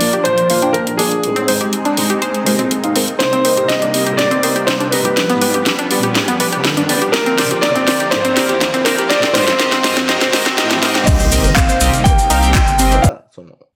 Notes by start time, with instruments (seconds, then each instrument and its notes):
Already playing: supersaw synth F3 A#3 D4, grand piano D5, riser
0.01 analog synth bass A#1, analog polysynth A#3 D4 F4 D5, open hi-hat
0.13 synth arpeggio sound G4, closed hi-hat
0.24 analog synth bass A#2, grand piano C5, synth arpeggio sound C5, closed hi-hat
0.38 closed hi-hat
0.50 analog synth bass A#1, analog polysynth A#3 D4 F4 F5, open hi-hat
0.62 analog polysynth A#3 D4 F4 G5, synth arpeggio sound D4, closed hi-hat
0.73 grand piano A#4, closed hi-hat
0.87 analog synth bass A#2, closed hi-hat
0.97 analog polysynth A#3 D4 F4 D5, synth arpeggio sound D4, grand piano G#4, open hi-hat
1.12 closed hi-hat
1.23 analog synth bass C2, supersaw synth G#3 C4 D#4, closed hi-hat
1.36 synth arpeggio sound C4, closed hi-hat
1.48 analog polysynth G#3 C4 D#4 C5, synth arpeggio sound C5, open hi-hat
1.61 analog synth bass C2, synth arpeggio sound G4, closed hi-hat
1.73 closed hi-hat
1.85 synth arpeggio sound D4, closed hi-hat
1.97 analog synth bass C2, analog polysynth G#3 C4 D#4 C5, open hi-hat
2.10 synth arpeggio sound G4, closed hi-hat
2.22 analog synth bass D#2, synth arpeggio sound C5, closed hi-hat
2.34 closed hi-hat
2.46 analog synth bass D#2, analog polysynth G#3 C4 D#4 A#4, synth arpeggio sound C5, open hi-hat
2.59 synth arpeggio sound C4, closed hi-hat
2.71 closed hi-hat
2.84 analog synth bass D#2, analog polysynth G#3 C4 D#4 F5, closed hi-hat
2.96 analog polysynth G#3 C4 D#4 A#4, synth arpeggio sound C4, open hi-hat
3.08 closed hi-hat
3.19 analog synth bass C2, supersaw synth C3 G3 A#3 C4, grand piano C5, snare, closed hi-hat
3.33 synth arpeggio sound C4, closed hi-hat
3.45 analog polysynth C4 G4 A#4 D#5, synth arpeggio sound C5, open hi-hat
3.57 analog synth bass G1, synth arpeggio sound G4, closed hi-hat
3.68 grand piano D#5, snare, closed hi-hat
3.82 synth arpeggio sound D4, closed hi-hat
3.94 analog synth bass C2, analog polysynth C4 G4 A#4 D#5, open hi-hat
4.07 synth arpeggio sound G4, closed hi-hat
4.17 analog synth bass G1, grand piano D5, snare, closed hi-hat
4.31 synth arpeggio sound C4, closed hi-hat
4.43 analog synth bass C2, analog polysynth C4 G4 A#4 D#5, synth arpeggio sound C5, open hi-hat
4.56 synth arpeggio sound G4, closed hi-hat
4.67 grand piano C5, snare, closed hi-hat
4.80 analog synth bass G1, synth arpeggio sound D4, closed hi-hat
4.91 analog polysynth C4 G4 A#4 D#5, grand piano B4, open hi-hat
5.05 synth arpeggio sound G4, closed hi-hat
5.17 analog synth bass G1, supersaw synth F3 B3, snare, closed hi-hat
5.30 synth arpeggio sound B3, closed hi-hat
5.41 analog polysynth B3 G4 B4 D5, synth arpeggio sound B4, open hi-hat
5.54 analog synth bass G1, synth arpeggio sound G4, closed hi-hat
5.66 snare, closed hi-hat
5.79 synth arpeggio sound D4, closed hi-hat
5.91 analog synth bass G1, analog polysynth B3 G4 B4 D5, open hi-hat
6.03 synth arpeggio sound G4, closed hi-hat
6.15 analog synth bass B1, snare, closed hi-hat
6.28 synth arpeggio sound B3, closed hi-hat
6.40 analog synth bass B1, analog polysynth B3 G4 B4 D5, synth arpeggio sound B4, open hi-hat
6.53 synth arpeggio sound G4, closed hi-hat
6.64 snare, closed hi-hat
6.77 analog synth bass B1, synth arpeggio sound D4, closed hi-hat
6.89 analog polysynth B3 G4 B4 D5, open hi-hat
7.02 synth arpeggio sound G4, closed hi-hat
7.12 analog synth bass A#1, supersaw synth D3 A#3, grand piano A#4, snare, closed hi-hat
7.26 synth arpeggio sound C4, closed hi-hat
7.38 analog polysynth C4 G4 A#4 D5, synth arpeggio sound C5, snare, open hi-hat
7.51 analog synth bass A#2, synth arpeggio sound G4, closed hi-hat
7.61 grand piano D5, snare, closed hi-hat
7.75 synth arpeggio sound C4, closed hi-hat
7.87 analog synth bass A#1, analog polysynth C4 G4 A#4 D5, synth arpeggio sound C5, snare, open hi-hat
8.00 synth arpeggio sound G4, closed hi-hat
8.11 analog synth bass A#2, grand piano C5, snare, closed hi-hat
8.25 synth arpeggio sound C4, closed hi-hat
8.37 analog synth bass A#1, analog polysynth C4 G4 A#4 D5, synth arpeggio sound C5, snare, open hi-hat
8.49 synth arpeggio sound G4, closed hi-hat
8.61 snare, closed hi-hat
8.74 analog synth bass A#2, synth arpeggio sound C4, closed hi-hat
8.84 analog polysynth C4 G4 A#4 D5, grand piano A#4, synth arpeggio sound C5, snare, open hi-hat
8.98 synth arpeggio sound G4, closed hi-hat
9.09 analog synth bass C2, supersaw synth D#3 G#3 C4, analog polysynth C4 G4 A#4 D#5, grand piano D5, snare, closed hi-hat
9.23 synth arpeggio sound C4, snare, closed hi-hat
9.34 analog polysynth C4 G4 A#4 D#5, grand piano C5, snare, open hi-hat
9.47 analog synth bass C2, synth arpeggio sound C4, snare, closed hi-hat
9.59 analog polysynth C4 G4 A#4 D#5, snare, closed hi-hat
9.72 synth arpeggio sound C4, snare, closed hi-hat
9.84 analog synth bass C2, analog polysynth C4 G4 A#4 D#5, snare, open hi-hat
9.97 synth arpeggio sound C4, snare, closed hi-hat
10.09 analog synth bass D#2, analog polysynth C4 G4 A#4 D#5, snare, closed hi-hat
10.21 synth arpeggio sound C4, snare, closed hi-hat
10.33 analog synth bass D#2, analog polysynth C4 G4 A#4 D#5, snare, open hi-hat
10.46 synth arpeggio sound C4, snare, closed hi-hat
10.58 analog polysynth C4 G4 A#4 D#5, snare, closed hi-hat
10.71 analog synth bass C2, synth arpeggio sound C4, snare, closed hi-hat
10.82 analog polysynth C4 G4 A#4 D#5, snare, open hi-hat
10.95 synth arpeggio sound C4, snare, closed hi-hat
11.06 analog synth bass C2, supersaw synth C3 G3 A#3 C4 D#4, grand piano D#5, kick, closed hi-hat, crash, impact, shaker
11.20 synth arpeggio sound C5, shaker
11.32 analog polysynth C4 G4 A#4 D#5, open hi-hat, shaker
11.44 analog synth bass G1, closed hi-hat, shaker
11.55 synth arpeggio sound C4, grand piano F5, kick, clap, closed hi-hat, shaker
11.69 synth arpeggio sound C5, closed hi-hat, shaker
11.81 analog synth bass C2, analog polysynth C4 G4 A#4 D#5, open hi-hat, shaker
11.94 closed hi-hat, shaker
12.04 analog synth bass G1, synth arpeggio sound A#3, grand piano G5, kick, closed hi-hat, shaker
12.19 shaker
12.30 analog synth bass C2, analog polysynth C4 G4 A#4 F5, synth arpeggio sound D#4, open hi-hat, shaker
12.43 analog polysynth C4 G4 A#4 G5, closed hi-hat, shaker
12.53 grand piano G5, kick, clap, closed hi-hat, shaker
12.67 analog synth bass G1, shaker
12.79 analog polysynth C4 G4 A#4 D#5, synth arpeggio sound C4, open hi-hat, shaker
12.91 synth arpeggio sound C4, closed hi-hat, shaker
13.02 analog synth bass G1, supersaw synth G3 B3, synth arpeggio sound B3, grand piano F5, kick, closed hi-hat, shaker